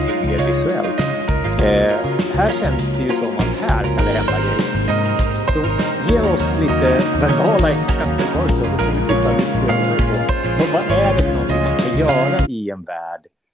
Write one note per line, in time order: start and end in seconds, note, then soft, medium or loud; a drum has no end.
0.00 1.54 G#3 medium
0.00 1.55 D#4 medium
0.00 1.55 F4 medium
0.00 1.56 C#5 medium
0.00 0.40 D#5 medium
0.08 0.23 G#3 medium
0.08 0.23 D#4 medium
0.08 0.22 F4 medium
0.08 closed hi-hat medium
0.23 0.35 C#2 medium
0.23 0.37 G#3 soft
0.23 0.38 D#4 medium
0.23 0.38 F4 medium
0.23 closed hi-hat soft
0.38 0.61 C#2 medium
0.38 0.60 G#3 medium
0.38 0.53 D#4 medium
0.38 0.52 F4 medium
0.38 0.95 C#5 medium
0.38 closed hi-hat medium
0.54 muted clean electric guitar stroke soft
0.54 closed hi-hat medium
0.68 muted clean electric guitar stroke soft
0.68 closed hi-hat medium
0.83 0.97 G#3 soft
0.83 0.98 D#4 medium
0.83 0.99 F4 medium
0.83 closed hi-hat soft
0.98 1.10 C#3 medium
0.98 1.20 G#3 medium
0.98 1.14 D#4 medium
0.98 1.13 F4 loud
0.98 1.29 D#5 medium
0.98 snare medium
1.14 muted clean electric guitar stroke soft
1.14 closed hi-hat soft
1.28 1.40 C#2 medium
1.28 2.44 A#4 medium
1.28 muted clean electric guitar stroke soft
1.28 kick medium
1.28 closed hi-hat medium
1.44 1.55 G#1 medium
1.44 1.62 G#3 medium
1.44 1.58 D#4 medium
1.44 1.58 F4 medium
1.44 closed hi-hat soft
1.58 1.81 C#2 loud
1.58 3.05 A#3 medium
1.58 1.80 C#4 medium
1.58 3.06 F4 medium
1.58 1.74 F4 medium
1.58 3.06 F#4 medium
1.58 1.73 A#4 medium
1.58 3.06 C#5 medium
1.58 kick medium
1.58 closed hi-hat medium
1.74 muted clean electric guitar stroke soft
1.74 closed hi-hat soft
1.89 2.04 C#4 medium
1.89 2.03 F4 medium
1.89 2.03 A#4 medium
1.89 closed hi-hat medium
2.04 2.15 C#3 medium
2.04 2.18 C#4 medium
2.04 2.18 F4 medium
2.04 2.19 A#4 medium
2.04 closed hi-hat soft
2.19 muted clean electric guitar stroke soft
2.19 snare loud
2.34 2.45 C#2 medium
2.34 muted clean electric guitar stroke soft
2.34 closed hi-hat soft
2.49 2.64 C#4 medium
2.49 2.63 F4 medium
2.49 2.62 A#4 medium
2.49 closed hi-hat medium
2.63 2.75 C#2 medium
2.63 2.78 C#4 soft
2.63 2.78 F4 soft
2.63 2.79 A#4 medium
2.63 closed hi-hat soft
2.79 3.02 C#2 medium
2.79 muted clean electric guitar stroke soft
2.79 closed hi-hat medium
2.94 muted clean electric guitar stroke soft
2.94 closed hi-hat medium
3.09 3.97 A#3 medium
3.09 3.31 C#4 medium
3.09 3.99 F4 soft
3.09 3.24 F4 medium
3.09 3.99 F#4 soft
3.09 3.23 A#4 medium
3.09 3.99 C5 medium
3.09 closed hi-hat medium
3.24 muted clean electric guitar stroke soft
3.24 closed hi-hat soft
3.39 3.50 A#1 medium
3.39 3.61 C#4 medium
3.39 3.54 F4 medium
3.39 3.53 A#4 medium
3.39 snare medium
3.54 muted clean electric guitar stroke soft
3.54 closed hi-hat soft
3.69 3.80 C#2 medium
3.69 muted clean electric guitar stroke soft
3.69 kick medium
3.69 closed hi-hat medium
3.84 3.95 C#2 medium
3.84 3.98 C#4 soft
3.84 3.99 F4 medium
3.84 3.99 A#4 medium
3.84 closed hi-hat soft
3.98 4.21 G#1 loud
3.98 6.07 C3 medium
3.98 6.07 G#3 medium
3.98 6.04 A#3 medium
3.98 11.15 A#3 medium
3.98 4.20 C4 medium
3.98 6.07 D#4 medium
3.98 6.05 D#4 medium
3.98 4.14 D#4 medium
3.98 6.05 G#4 medium
3.98 4.29 A#4 medium
3.98 4.13 A#4 medium
3.98 6.06 C5 medium
3.98 kick medium
3.98 crash medium
4.14 muted clean electric guitar stroke soft
4.14 closed hi-hat soft
4.28 4.52 G#1 medium
4.28 4.44 C4 medium
4.28 4.43 D#4 medium
4.28 4.42 A#4 medium
4.28 4.90 C5 loud
4.28 closed hi-hat medium
4.44 4.58 C4 soft
4.44 4.58 D#4 medium
4.44 4.58 A#4 medium
4.44 closed hi-hat soft
4.59 muted clean electric guitar stroke soft
4.59 snare loud
4.74 4.85 G#1 loud
4.74 muted clean electric guitar stroke soft
4.74 closed hi-hat soft
4.88 5.12 G#2 medium
4.88 5.04 C4 medium
4.88 5.03 D#4 medium
4.88 5.02 A#4 medium
4.88 5.50 D#5 loud
4.88 closed hi-hat medium
5.03 5.17 C4 soft
5.03 5.18 D#4 medium
5.03 5.19 A#4 medium
5.03 closed hi-hat soft
5.18 5.41 G#2 medium
5.18 5.40 C4 medium
5.18 5.34 D#4 medium
5.18 5.33 A#4 medium
5.18 kick medium
5.18 closed hi-hat medium
5.34 muted clean electric guitar stroke soft
5.34 closed hi-hat medium
5.48 6.10 C5 loud
5.48 muted clean electric guitar stroke soft
5.48 kick medium
5.48 closed hi-hat medium
5.64 5.75 G#1 medium
5.64 5.77 C4 soft
5.64 5.78 D#4 soft
5.64 5.79 A#4 medium
5.64 closed hi-hat soft
5.78 6.00 C4 medium
5.78 5.94 D#4 medium
5.78 5.92 A#4 medium
5.78 snare medium
5.94 muted clean electric guitar stroke soft
5.94 closed hi-hat soft
6.08 6.32 D#2 loud
6.08 11.15 C#3 medium
6.08 8.46 F#3 medium
6.08 8.44 A#3 medium
6.08 8.45 D#4 medium
6.08 8.46 D#4 medium
6.08 6.16 F4 soft
6.08 6.70 C#5 medium
6.08 8.45 C#5 medium
6.08 muted clean electric guitar stroke soft
6.08 kick loud
6.08 open hi-hat medium
6.16 8.48 F#4 medium
6.24 6.37 C#4 medium
6.24 6.38 F#4 medium
6.24 6.39 A#4 medium
6.24 closed hi-hat soft
6.39 6.62 D#2 loud
6.39 6.60 C#4 medium
6.39 6.53 F#4 medium
6.39 6.53 A#4 medium
6.39 closed hi-hat medium
6.54 muted clean electric guitar stroke soft
6.54 closed hi-hat soft
6.68 6.92 D#2 loud
6.68 6.84 C#4 medium
6.68 6.83 F#4 medium
6.68 6.83 A#4 medium
6.68 7.30 D#5 loud
6.68 closed hi-hat medium
6.84 6.97 C#4 soft
6.84 6.98 F#4 medium
6.84 6.98 A#4 medium
6.84 closed hi-hat soft
6.99 muted clean electric guitar stroke soft
6.99 snare loud
7.14 7.25 D#2 medium
7.14 muted clean electric guitar stroke soft
7.14 closed hi-hat soft
7.28 7.52 D#3 medium
7.28 7.44 C#4 medium
7.28 7.43 F#4 medium
7.28 7.43 A#4 medium
7.28 8.15 C#5 medium
7.28 closed hi-hat medium
7.44 7.58 C#4 soft
7.44 7.58 F#4 soft
7.44 7.58 A#4 medium
7.44 closed hi-hat soft
7.59 7.81 D#3 loud
7.59 muted clean electric guitar stroke soft
7.59 kick medium
7.59 closed hi-hat medium
7.74 muted clean electric guitar stroke soft
7.74 closed hi-hat medium
7.88 8.10 C#4 medium
7.88 8.03 F#4 medium
7.88 8.02 A#4 medium
7.88 kick loud
7.88 closed hi-hat medium
8.04 8.15 D#2 medium
8.04 muted clean electric guitar stroke soft
8.04 closed hi-hat soft
8.18 8.40 C#4 medium
8.18 8.33 F#4 medium
8.18 8.32 A#4 medium
8.18 snare medium
8.34 8.45 D#2 medium
8.34 muted clean electric guitar stroke medium
8.34 closed hi-hat soft
8.48 8.60 A#1 loud
8.48 10.84 G#3 medium
8.48 12.47 G#3 medium
8.48 10.85 C#4 medium
8.48 12.47 F4 loud
8.48 10.85 F4 medium
8.48 10.85 A#4 medium
8.48 muted clean electric guitar stroke soft
8.48 kick loud
8.48 open hi-hat medium
8.64 8.76 F1 medium
8.64 8.77 G#3 medium
8.64 8.78 C#4 medium
8.64 8.79 F4 medium
8.64 closed hi-hat medium
8.78 9.02 A#1 loud
8.78 9.00 G#3 medium
8.78 8.93 C#4 medium
8.78 8.93 F4 medium
8.78 8.85 A#4 loud
8.78 closed hi-hat medium
8.94 muted clean electric guitar stroke soft
8.94 closed hi-hat soft
9.09 9.32 A#1 loud
9.09 9.24 G#3 medium
9.09 9.23 C#4 medium
9.09 9.22 F4 medium
9.09 9.71 C#5 loud
9.09 closed hi-hat medium
9.24 9.37 G#3 medium
9.24 9.38 C#4 medium
9.24 9.38 F4 medium
9.24 closed hi-hat soft
9.39 snare loud
9.53 9.65 A#1 loud
9.53 muted clean electric guitar stroke soft
9.53 closed hi-hat soft
9.68 9.92 A#2 loud
9.68 9.84 G#3 medium
9.68 9.83 C#4 medium
9.68 9.82 F4 loud
9.68 10.31 F5 loud
9.68 closed hi-hat medium
9.84 9.97 G#3 soft
9.84 9.98 C#4 medium
9.84 9.99 F4 medium
9.84 closed hi-hat soft
9.99 10.21 A#2 loud
9.99 10.20 G#3 medium
9.99 10.13 C#4 medium
9.99 10.13 F4 medium
9.99 kick medium
9.99 closed hi-hat medium
10.14 muted clean electric guitar stroke soft
10.14 closed hi-hat medium
10.29 10.91 C5 loud
10.29 muted clean electric guitar stroke soft
10.29 kick loud
10.29 closed hi-hat medium
10.44 10.55 A#1 medium
10.44 10.57 G#3 medium
10.44 10.58 C#4 medium
10.44 10.59 F4 medium
10.44 closed hi-hat soft
10.59 10.80 G#3 medium
10.59 10.74 C#4 medium
10.59 10.73 F4 loud
10.59 snare medium
10.74 muted clean electric guitar stroke soft
10.74 closed hi-hat soft
10.89 11.19 G#1 medium
10.89 11.45 C#5 loud
10.89 muted clean electric guitar stroke soft
10.89 open hi-hat medium
11.04 11.17 G#3 medium
11.04 11.18 C#4 medium
11.04 11.19 F4 medium
11.04 closed hi-hat soft
11.17 11.41 C#2 loud
11.17 12.47 C#3 medium
11.17 12.47 F3 medium
11.17 12.47 G#3 medium
11.17 11.40 G#3 medium
11.17 12.47 C#4 medium
11.17 11.33 C#4 medium
11.17 11.25 E4 soft
11.17 11.32 F4 loud
11.17 12.47 C#5 medium
11.17 kick loud
11.17 closed hi-hat medium
11.26 12.47 F4 medium
11.34 muted clean electric guitar stroke soft
11.34 closed hi-hat soft
11.48 11.71 C#2 loud
11.48 11.64 G#3 medium
11.48 11.63 C#4 medium
11.48 11.62 F4 medium
11.48 12.05 D#5 loud
11.48 closed hi-hat medium
11.63 11.77 G#3 medium
11.63 11.78 C#4 medium
11.63 11.78 F4 medium
11.63 closed hi-hat soft
11.78 muted clean electric guitar stroke soft
11.78 snare loud
11.78 tambourine medium
11.93 12.05 C#2 loud
11.93 muted clean electric guitar stroke soft
11.93 closed hi-hat soft
12.08 12.31 C#3 medium
12.08 12.23 G#3 medium
12.08 12.23 C#4 medium
12.08 12.22 F4 medium
12.08 12.47 F5 loud
12.08 closed hi-hat medium
12.23 12.37 G#3 medium
12.23 12.37 C#4 medium
12.23 12.38 F4 medium
12.23 closed hi-hat soft
12.38 12.47 C#3 loud
12.38 muted clean electric guitar stroke soft
12.38 kick medium
12.38 closed hi-hat medium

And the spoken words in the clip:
lite mer visuellt. Eh, här känns det ju som att här kan det hända grejer. Så ge oss lite verbala exempel först då, så får vi titta lite senare på vad, vad är det för någonting man kan göra i en värld